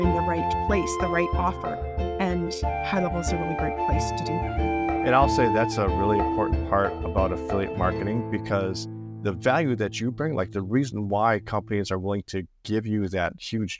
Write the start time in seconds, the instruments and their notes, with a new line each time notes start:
0.03 nylon-string guitar F2, pan flute F4, charango A4 C5 F5, quena A5, bombo low
0.36 pan flute F4, charango A4 C5 F5, quena A5
0.53 charango C5 F5, bombo low
0.68 nylon-string guitar C4 F4 A4, pan flute F4, charango A4 C5 F5, quena C6, bombo low
1.00 charango A4 C5 F5, bombo rim, bombo low
1.17 charango C5 F5
1.32 nylon-string guitar C3, charango A4 C5 F5, bombo low
1.65 charango A4 C5 F5, bombo rim
1.81 charango C5 F5, bombo low
1.97 nylon-string guitar C4 F4 A4, charango A4 C5 F5, bombo low
2.30 charango A4 C5 F5, bombo low
2.46 charango C5 F5
2.62 nylon-string guitar D3, pan flute D4, charango A4 D5 F5, quena A5, bombo low
2.69 quena G5
2.94 charango A4 D5 F5
3.10 pan flute D4, charango D5 F5, quena F5, bombo low
3.26 pan flute D4, nylon-string guitar D4 F4 A4, charango A4 D5 F5, quena G5, bombo low
3.59 charango A4 D5 F5, bombo rim, bombo low
3.76 pan flute F4, charango D5 F5, quena A5
3.91 nylon-string guitar A2, pan flute F4, charango A4 D5 F5, quena A5, bombo low
4.25 charango A4 D5 F5
4.41 pan flute E4, charango D5 F5, quena G5, bombo low
4.48 pan flute D4, quena F5
4.57 nylon-string guitar F3 D4 A4, pan flute E4, charango A4 D5, quena G5, bombo low
4.89 charango A4 D5 F5, bombo rim, bombo low
5.06 pan flute E4, charango D5 F5, quena G#5
5.21 nylon-string guitar A2, charango E4 A4 C5 E5 A5, quena A5, bombo low
5.55 charango E4 A4 E5 A5
5.71 pan flute D4, charango E4 A4 A5, quena G5
5.87 nylon-string guitar C4 E4 A4, charango E4 A4 C5 E5 A5, pan flute E4, quena A5, bombo low
6.20 charango E4 A4 E5 A5, bombo rim, bombo low
6.36 charango E4 A4 A5
6.52 nylon-string guitar E2, charango E4 A4 C5 E5 A5, bombo low
6.84 charango E4 A4 E5 A5, bombo rim
7.00 charango E4 A4 A5, bombo low
7.17 nylon-string guitar C4 E4 A4, charango E4 A4 C5 E5 A5, bombo low
7.49 charango E4 A4 E5 A5, bombo rim, bombo low
7.66 charango E4 A4 A5
7.74 nylon-string guitar A2 E3, charango C5
7.81 nylon-string guitar C4 A4, charango E5, bombo low
7.88 charango E4, nylon-string guitar E5 A5
7.92 charango A4 A5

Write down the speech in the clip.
in the right place, the right offer. And high level is a really great place to do that. And I'll say that's a really important part about affiliate marketing because the value that you bring, like the reason why companies are willing to give you that huge